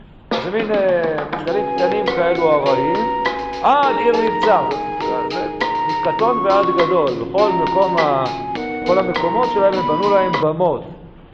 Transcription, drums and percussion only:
0.31 snare medium
0.59 high tom medium
0.74 high tom medium
0.88 mid tom medium
1.03 mid tom medium
1.18 floor tom medium
1.33 floor tom medium
1.47 kick medium
1.47 closed hi-hat medium
1.78 closed hi-hat medium
1.92 kick medium
2.06 cross-stick loud
2.06 closed hi-hat medium
2.35 kick medium
2.35 closed hi-hat medium
2.66 cross-stick soft
2.66 closed hi-hat medium
2.95 kick medium
2.95 closed hi-hat medium
3.25 cross-stick medium
3.25 closed hi-hat medium
3.38 closed hi-hat soft
3.53 closed hi-hat medium
3.83 kick medium
3.83 closed hi-hat medium
4.13 closed hi-hat medium
4.27 kick medium
4.41 cross-stick medium
4.41 closed hi-hat medium
4.71 kick medium
4.71 closed hi-hat medium
5.01 kick medium
5.01 cross-stick soft
5.01 closed hi-hat medium
5.30 closed hi-hat medium
5.60 cross-stick medium
5.60 closed hi-hat medium
5.75 closed hi-hat soft
5.89 closed hi-hat medium
6.05 kick medium
6.19 kick medium
6.19 closed hi-hat medium
6.50 closed hi-hat medium
6.63 kick medium
6.78 cross-stick loud
6.78 closed hi-hat medium
7.07 kick medium
7.07 closed hi-hat medium
7.38 closed hi-hat medium
7.66 kick medium
7.66 closed hi-hat medium
7.82 closed hi-hat soft
7.97 cross-stick medium
7.97 closed hi-hat medium
8.25 closed hi-hat medium
8.55 kick medium
8.55 closed hi-hat medium
8.86 closed hi-hat medium
9.00 kick medium
9.14 cross-stick loud
9.14 closed hi-hat medium
9.43 kick medium
9.43 closed hi-hat medium
9.73 kick medium
9.73 closed hi-hat medium
10.02 closed hi-hat medium
10.33 cross-stick medium
10.33 closed hi-hat medium

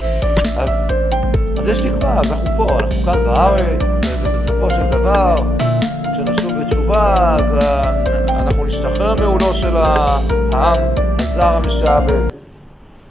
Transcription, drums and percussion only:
0.00 closed hi-hat medium
0.22 closed hi-hat medium
0.44 snare loud
0.44 closed hi-hat medium
0.67 closed hi-hat medium
0.89 closed hi-hat medium
1.12 closed hi-hat medium
1.34 kick loud
1.34 closed hi-hat medium
1.56 closed hi-hat medium
1.79 closed hi-hat medium
2.01 closed hi-hat medium
2.23 snare loud
2.23 closed hi-hat medium
2.46 closed hi-hat medium
2.68 closed hi-hat medium
2.80 cross-stick medium
2.91 open hi-hat medium
3.13 closed hi-hat medium
3.36 closed hi-hat medium
3.58 closed hi-hat loud
3.80 closed hi-hat medium
4.03 snare loud
4.03 closed hi-hat medium
4.25 closed hi-hat medium
4.47 closed hi-hat medium
4.70 closed hi-hat medium
4.92 closed hi-hat medium
5.15 cross-stick medium
5.15 closed hi-hat medium
5.37 closed hi-hat medium
5.59 open hi-hat medium
5.82 snare loud
5.82 closed hi-hat medium
6.04 closed hi-hat medium
6.27 closed hi-hat medium
6.38 cross-stick medium
6.38 snare medium
6.49 closed hi-hat medium
6.71 closed hi-hat medium
6.94 closed hi-hat medium
7.16 closed hi-hat loud
7.39 closed hi-hat medium
7.61 snare loud
7.61 closed hi-hat medium
7.83 closed hi-hat medium
8.06 closed hi-hat medium
8.28 closed hi-hat medium
8.50 kick loud
8.50 closed hi-hat medium
8.73 closed hi-hat medium
8.95 closed hi-hat medium
9.18 closed hi-hat medium
9.40 snare loud
9.40 closed hi-hat medium
9.62 closed hi-hat medium
9.85 closed hi-hat medium
9.96 cross-stick medium
10.07 open hi-hat medium
10.29 closed hi-hat medium
10.52 closed hi-hat medium
10.74 closed hi-hat medium
10.97 closed hi-hat medium
11.19 snare loud
11.19 closed hi-hat medium
11.41 closed hi-hat medium
11.64 closed hi-hat medium
11.86 closed hi-hat medium
12.09 closed hi-hat medium

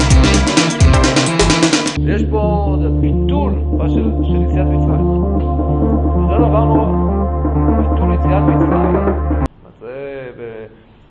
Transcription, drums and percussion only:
0.00 snare medium
0.00 closed hi-hat medium
0.10 kick loud
0.10 closed hi-hat medium
0.24 snare medium
0.24 closed hi-hat soft
0.34 snare soft
0.34 closed hi-hat medium
0.47 snare soft
0.47 closed hi-hat medium
0.57 snare loud
0.57 closed hi-hat medium
0.70 closed hi-hat soft
0.80 kick medium
0.80 closed hi-hat medium
0.93 kick medium
0.93 closed hi-hat medium
1.04 snare loud
1.04 closed hi-hat medium
1.16 snare loud
1.16 closed hi-hat medium
1.16 closed hi-hat soft
1.26 closed hi-hat medium
1.39 snare loud
1.39 closed hi-hat medium
1.50 snare loud
1.50 closed hi-hat medium
1.63 snare loud
1.63 closed hi-hat medium
1.63 closed hi-hat soft
1.73 snare loud
1.73 closed hi-hat medium
1.86 snare soft
1.86 closed hi-hat medium
1.96 closed hi-hat medium
2.09 snare medium
2.20 snare medium
2.20 closed hi-hat medium
2.33 snare soft
2.43 closed hi-hat medium
2.66 closed hi-hat medium
2.90 closed hi-hat medium
3.03 snare soft
3.13 closed hi-hat medium
3.37 closed hi-hat medium
3.60 closed hi-hat medium
3.73 snare soft
3.83 closed hi-hat medium
3.96 snare medium
4.06 snare soft
4.06 closed hi-hat medium
4.19 snare soft
4.29 closed hi-hat medium
4.43 closed hi-hat soft
4.53 closed hi-hat medium
4.76 closed hi-hat medium
4.89 snare soft
4.99 closed hi-hat medium
5.22 closed hi-hat medium
5.35 snare soft
5.45 closed hi-hat medium
5.59 snare soft
5.69 closed hi-hat medium
5.82 snare medium
5.93 snare medium
5.93 closed hi-hat medium
6.05 snare soft
6.15 closed hi-hat medium
6.39 snare medium
6.39 closed hi-hat medium
6.52 closed hi-hat soft
6.62 closed hi-hat medium
6.75 snare loud
6.75 closed hi-hat medium
6.85 closed hi-hat soft
6.98 closed hi-hat medium
7.09 closed hi-hat medium
7.32 closed hi-hat medium
7.45 snare soft
7.55 closed hi-hat medium
7.68 snare medium
7.79 snare soft
7.79 closed hi-hat medium
7.92 snare soft
8.02 closed hi-hat medium
8.15 closed hi-hat soft
8.25 closed hi-hat medium
8.48 snare loud
8.48 closed hi-hat medium
8.61 snare loud
8.61 closed hi-hat medium
8.71 snare loud
8.71 closed hi-hat medium
8.84 snare medium
8.84 closed hi-hat medium
8.94 snare loud
8.94 closed hi-hat medium
9.07 snare loud
9.07 closed hi-hat medium
9.18 closed hi-hat medium
9.31 snare soft
9.41 closed hi-hat medium

